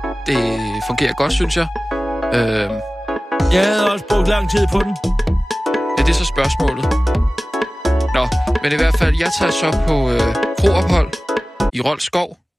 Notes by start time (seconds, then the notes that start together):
Already playing: F#1 G#5
0.04 C#4 E4 F#4 A4 C#5
0.35 C#4 E4 F#4 A4 C#5, open hi-hat
0.58 A5
0.74 A5
0.82 F#5, open hi-hat
1.29 G#1, open hi-hat
1.44 cross-stick
1.76 G#5, cross-stick, open hi-hat
1.91 C#4 E4 G#4 B4 C#5
2.22 C#4 E4 G#4 B4 C#5 E5, open hi-hat
2.38 E5
2.61 cross-stick
2.69 C#5, open hi-hat
3.08 C#4 E4 G#4 B4 C#5
3.16 cross-stick, open hi-hat
3.32 C#4 E4 G#4 B4 C#5
3.40 A1 C#4 E4 G#4 A4 B4 B5, kick, crash
3.63 cross-stick, open hi-hat
3.79 C#4 E4 G#4 A4 B4, closed hi-hat
3.87 cross-stick
4.10 E1 C#4 E4 G#4 A4 B4, open hi-hat
4.25 closed hi-hat
4.34 A1 A5
4.49 A5
4.57 F#5, kick, open hi-hat
4.72 E1, closed hi-hat
4.80 cross-stick
4.96 closed hi-hat
5.04 D1, open hi-hat
5.19 cross-stick, closed hi-hat
5.27 D1, kick
5.51 A5, cross-stick, open hi-hat
5.66 D4 E4 F#4 A4 B4, closed hi-hat
5.74 B5, cross-stick
5.90 B5
5.97 A1 D4 E4 F#4 A4 B4, open hi-hat
6.13 closed hi-hat
6.21 D1
6.36 cross-stick
6.44 A5, kick, open hi-hat
6.60 A1 A5, closed hi-hat
6.68 cross-stick
6.83 D4 E4 F#4 A4 B4, kick, closed hi-hat
6.91 B1 C#6, cross-stick, open hi-hat
7.07 D4 E4 F#4 A4 B4, closed hi-hat
7.15 F#1, kick
7.38 cross-stick, open hi-hat
7.54 C#4 E4 F#4 A4 C#5, closed hi-hat
7.62 cross-stick
7.85 C#2 C#4 E4 F#4 A4 C#5, open hi-hat
8.00 closed hi-hat
8.08 F#1 A5
8.24 A5
8.32 F#5, kick, open hi-hat
8.47 C#2, closed hi-hat
8.55 cross-stick
8.71 closed hi-hat
8.79 G#1, open hi-hat
8.94 cross-stick, closed hi-hat
9.02 G#1, kick
9.26 G#5, cross-stick, open hi-hat
9.41 C#4 E4 G#4 B4 C#5, closed hi-hat
9.49 cross-stick
9.72 E1 C#4 E4 G#4 B4 C#5 E5, kick, open hi-hat
9.88 E5, closed hi-hat
9.96 G#1
10.11 cross-stick
10.19 C#4 E4 G#4 B4 C#5, kick, open hi-hat
10.35 C#4 E4 G#4 B4 C#5, closed hi-hat
10.43 cross-stick
10.58 kick, closed hi-hat
10.66 E2 C#4 E4 G#4 B4 C#5, cross-stick, open hi-hat
10.82 closed hi-hat
10.90 A1 E5, kick
11.13 cross-stick, open hi-hat
11.29 C#4 E4 G#4 A4 B4, closed hi-hat
11.37 cross-stick
11.60 E1 C#4 E4 G#4 A4 B4, open hi-hat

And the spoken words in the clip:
Det fungerer godt, synes jeg. Øhm, Jeg havde også brugt lang tid på den. ja, det er så spørgsmålet. Nå, men i hvert fald, jeg tager så på øh, kroophold i Rold Skov